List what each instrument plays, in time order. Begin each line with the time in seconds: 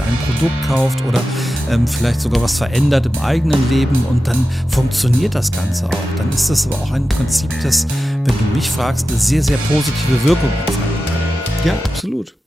Already playing: picked electric bass D2
0.35 picked electric bass D2, closed hi-hat
0.74 picked electric bass C3, closed hi-hat
1.14 picked electric bass C3, snare, closed hi-hat
1.54 picked electric bass D2, closed hi-hat
1.95 picked electric bass D2, closed hi-hat
2.35 picked electric bass E1, kick, closed hi-hat
2.74 picked electric bass E1, closed hi-hat
3.14 picked electric bass D2, closed hi-hat
3.53 picked electric bass D2, snare, closed hi-hat
3.93 picked electric bass E1, closed hi-hat
4.32 picked electric bass F1, closed hi-hat
4.72 picked electric bass G1, kick, closed hi-hat
5.12 picked electric bass G1, closed hi-hat
5.52 picked electric bass F2, closed hi-hat
5.90 picked electric bass F2, snare, closed hi-hat
6.31 picked electric bass G1, closed hi-hat
6.72 picked electric bass G1, closed hi-hat
7.10 picked electric bass D#2, kick, closed hi-hat
7.50 picked electric bass D#2, closed hi-hat
7.89 picked electric bass C#3, closed hi-hat
8.29 picked electric bass E1, kick, snare, closed hi-hat
8.68 picked electric bass E1, closed hi-hat
9.08 picked electric bass B1, closed hi-hat
9.47 picked electric bass A1, kick, crash
9.88 picked electric bass A1, ride
10.27 picked electric bass A1, ride
10.67 picked electric bass A1, snare, ride
11.07 picked electric bass E2, ride
11.46 picked electric bass A1, ride
11.84 picked electric bass F#1, kick, ride